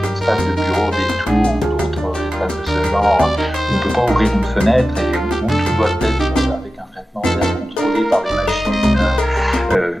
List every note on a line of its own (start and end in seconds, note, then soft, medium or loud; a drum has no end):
0.00 0.35 G2 loud
0.00 0.18 G3 medium
0.00 0.19 G4 medium
0.00 0.18 G4 medium
0.00 0.18 A#4 medium
0.00 high bongo medium
0.00 high conga soft
0.00 low conga medium
0.00 high timbale medium
0.00 claves medium
0.04 maracas medium
0.21 0.50 G3 medium
0.21 0.50 G4 medium
0.21 0.54 A#4 loud
0.21 0.50 A#4 medium
0.21 high conga soft
0.21 low conga medium
0.21 maracas soft
0.38 1.21 F2 medium
0.38 high bongo medium
0.38 low bongo medium
0.38 high conga medium
0.38 high timbale medium
0.38 low timbale medium
0.38 maracas medium
0.56 0.85 D#3 medium
0.56 0.86 D#4 medium
0.56 0.89 A#4 loud
0.56 0.86 D#5 medium
0.56 maracas soft
0.74 high bongo medium
0.74 high conga soft
0.74 high timbale medium
0.74 claves medium
0.74 maracas medium
0.91 1.21 G#3 medium
0.91 1.21 G#4 medium
0.91 1.24 C5 loud
0.91 1.21 C5 medium
0.91 high bongo soft
0.91 high conga soft
0.91 maracas soft
1.09 high bongo medium
1.09 high conga loud
1.09 high timbale medium
1.09 low timbale medium
1.09 maracas medium
1.26 1.59 A#1 medium
1.26 1.56 D3 medium
1.26 1.56 D4 medium
1.26 1.60 G#4 medium
1.26 1.56 D5 medium
1.26 high bongo medium
1.26 high conga medium
1.26 high timbale medium
1.26 claves medium
1.26 maracas soft
1.44 low bongo medium
1.44 high conga medium
1.44 maracas medium
1.62 1.78 D2 medium
1.62 1.91 F3 medium
1.62 1.91 F4 medium
1.62 1.91 G#4 medium
1.62 low bongo loud
1.62 low conga medium
1.62 high timbale medium
1.62 maracas soft
1.79 2.61 D#2 medium
1.79 low bongo medium
1.79 high timbale medium
1.79 low timbale medium
1.79 claves medium
1.79 maracas medium
1.96 2.12 D3 medium
1.96 2.12 D4 medium
1.96 2.12 D5 medium
1.96 low bongo medium
1.96 low conga medium
1.96 maracas soft
2.14 2.29 D3 medium
2.14 2.30 D4 medium
2.14 2.30 G4 medium
2.14 2.30 D5 medium
2.14 high bongo medium
2.14 high conga soft
2.14 maracas medium
2.31 2.61 G3 medium
2.31 2.48 F4 medium
2.31 2.62 G4 medium
2.31 2.62 A#4 medium
2.31 high conga soft
2.31 high timbale medium
2.31 claves medium
2.31 maracas soft
2.48 2.65 G4 medium
2.48 high bongo medium
2.48 high conga medium
2.48 high timbale medium
2.48 low timbale medium
2.48 maracas medium
2.67 3.16 D#2 medium
2.67 2.82 D3 medium
2.67 2.82 D4 medium
2.67 3.00 A#4 medium
2.67 2.82 D5 medium
2.67 high conga soft
2.67 high timbale medium
2.67 maracas soft
2.84 3.00 G3 medium
2.84 3.00 G4 medium
2.84 3.00 A#4 medium
2.84 high bongo medium
2.84 high conga soft
2.84 low conga medium
2.84 high timbale medium
2.84 claves medium
2.84 maracas medium
3.02 3.31 G3 medium
3.02 3.32 G4 medium
3.02 3.21 A#4 loud
3.02 3.32 A#4 medium
3.02 high conga soft
3.02 low conga medium
3.02 maracas soft
3.19 4.02 D#2 medium
3.19 3.37 D5 loud
3.19 high bongo medium
3.19 low bongo medium
3.19 high conga medium
3.19 high timbale medium
3.19 low timbale medium
3.19 maracas medium
3.37 3.66 D#3 medium
3.37 3.67 D#4 medium
3.37 3.45 A#4 medium
3.37 3.67 D#5 medium
3.37 maracas soft
3.54 4.09 C5 loud
3.54 high bongo medium
3.54 high conga soft
3.54 high timbale medium
3.54 claves medium
3.54 maracas medium
3.72 4.02 G3 medium
3.72 4.02 G4 medium
3.72 4.02 A#4 medium
3.72 high bongo soft
3.72 high conga soft
3.72 maracas soft
3.89 high bongo medium
3.89 high conga loud
3.89 high timbale medium
3.89 low timbale medium
3.89 maracas medium
4.07 4.57 A#1 medium
4.07 4.37 D#3 medium
4.07 4.37 D#4 medium
4.07 4.43 A#4 medium
4.07 4.37 D#5 medium
4.07 high conga soft
4.07 high timbale medium
4.07 claves medium
4.07 maracas soft
4.24 high bongo medium
4.24 high conga soft
4.24 maracas medium
4.42 4.72 G3 medium
4.42 4.72 G4 medium
4.42 4.72 A#4 medium
4.42 high bongo soft
4.42 high conga soft
4.42 high timbale medium
4.42 maracas soft
4.60 5.43 D2 medium
4.60 high bongo medium
4.60 low bongo medium
4.60 high conga medium
4.60 high timbale loud
4.60 low timbale medium
4.60 claves medium
4.60 maracas medium
4.78 4.93 D3 medium
4.78 4.93 D4 medium
4.78 4.93 D5 medium
4.78 high bongo soft
4.78 high conga medium
4.78 maracas soft
4.95 5.10 D3 medium
4.95 5.10 D4 medium
4.95 5.13 G4 medium
4.95 5.11 D5 medium
4.95 high bongo medium
4.95 high conga soft
4.95 maracas medium
5.13 5.42 F3 medium
5.13 5.42 F4 medium
5.13 5.30 F4 medium
5.13 5.43 A4 medium
5.13 high conga soft
5.13 high timbale medium
5.13 claves medium
5.13 maracas soft
5.31 5.39 G4 medium
5.31 high bongo medium
5.31 high conga medium
5.31 high timbale medium
5.31 low timbale medium
5.31 maracas medium
5.48 5.97 F2 loud
5.48 5.63 D3 medium
5.48 5.63 D4 medium
5.48 5.82 A4 loud
5.48 5.64 D5 medium
5.48 high conga soft
5.48 high timbale medium
5.48 maracas soft
5.66 5.81 F3 medium
5.66 5.81 F4 medium
5.66 5.81 A4 medium
5.66 high bongo medium
5.66 high conga soft
5.66 low conga medium
5.66 high timbale medium
5.66 claves medium
5.66 maracas medium
5.84 6.13 F3 medium
5.84 6.13 F4 medium
5.84 6.13 A4 medium
5.84 5.93 A4 medium
5.84 high conga soft
5.84 maracas soft
6.01 6.34 C2 medium
6.01 6.18 A4 medium
6.01 high bongo medium
6.01 low bongo medium
6.01 high conga medium
6.01 high timbale medium
6.01 low timbale medium
6.01 maracas medium
6.19 6.34 D#3 medium
6.19 6.34 D#4 medium
6.19 6.28 G4 loud
6.19 6.34 D#5 medium
6.19 high conga medium
6.19 maracas soft
6.36 6.50 C2 loud
6.36 6.48 C4 loud
6.36 6.48 D#4 loud
6.36 6.45 G4 loud
6.36 6.48 G4 loud
6.36 high bongo loud
6.36 high conga loud
6.36 high timbale loud
6.36 claves medium
6.36 maracas loud
7.23 7.38 F2 loud
7.23 7.36 C4 loud
7.23 7.36 D#4 loud
7.23 7.36 F4 medium
7.23 7.33 A4 loud
7.23 high bongo loud
7.23 high conga loud
7.23 high timbale medium
7.23 claves loud
7.23 maracas medium
7.41 7.55 F2 loud
7.41 7.53 C4 medium
7.41 7.53 D#4 medium
7.41 7.53 F4 medium
7.41 7.51 A4 medium
7.41 high bongo loud
7.41 high conga loud
7.41 high timbale loud
7.41 claves medium
7.41 maracas loud
7.77 7.92 D3 medium
7.77 7.92 D4 medium
7.77 8.00 A#4 medium
7.77 7.92 D5 medium
7.77 cowbell loud
7.77 high conga soft
7.77 low agogo medium
7.77 maracas medium
7.95 8.24 A#3 medium
7.95 8.24 A#4 medium
7.95 8.25 A#5 medium
7.95 high conga soft
7.95 low agogo loud
7.95 claves medium
7.95 maracas soft
8.01 8.23 A#4 medium
8.12 cowbell medium
8.12 high conga medium
8.12 low timbale medium
8.12 maracas medium
8.25 8.46 D5 loud
8.30 8.79 F1 loud
8.30 8.60 D#4 medium
8.30 8.60 D#5 medium
8.30 8.60 D#6 medium
8.30 high conga soft
8.30 maracas soft
8.47 8.70 D#5 loud
8.47 cowbell loud
8.47 high conga soft
8.47 low conga medium
8.47 low agogo loud
8.47 claves medium
8.47 maracas medium
8.65 8.95 C4 medium
8.65 8.95 C5 medium
8.65 8.95 C6 medium
8.65 cowbell medium
8.65 high conga soft
8.65 maracas soft
8.71 8.93 D#5 loud
8.83 9.65 C2 loud
8.83 cowbell medium
8.83 high conga medium
8.83 low timbale medium
8.83 low agogo medium
8.83 maracas medium
8.95 9.20 C5 loud
9.01 9.30 D#3 medium
9.01 9.30 D#4 medium
9.01 9.30 D#5 medium
9.01 high conga medium
9.01 maracas soft
9.18 9.71 A#4 medium
9.18 cowbell loud
9.18 high conga soft
9.18 low agogo loud
9.18 claves medium
9.18 maracas medium
9.36 9.65 G3 medium
9.36 9.65 G4 medium
9.36 9.65 G5 medium
9.36 high conga soft
9.36 low agogo medium
9.36 maracas soft
9.53 9.75 F4 loud
9.53 cowbell medium
9.53 high conga loud
9.53 low timbale medium
9.53 low agogo medium
9.53 maracas medium
9.70 9.75 F2 loud
9.70 9.75 C4 medium
9.70 9.75 C5 medium
9.70 9.75 C6 medium
9.70 cowbell medium
9.70 high conga soft
9.70 low agogo loud
9.70 claves medium
9.70 maracas soft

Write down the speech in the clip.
espaces de bureau, des tours ou d'autres espaces de ce genre, où on ne peut pas ouvrir une fenêtre et où, tout doit être euh, avec un traitement d'air contrôlé par des machines euh,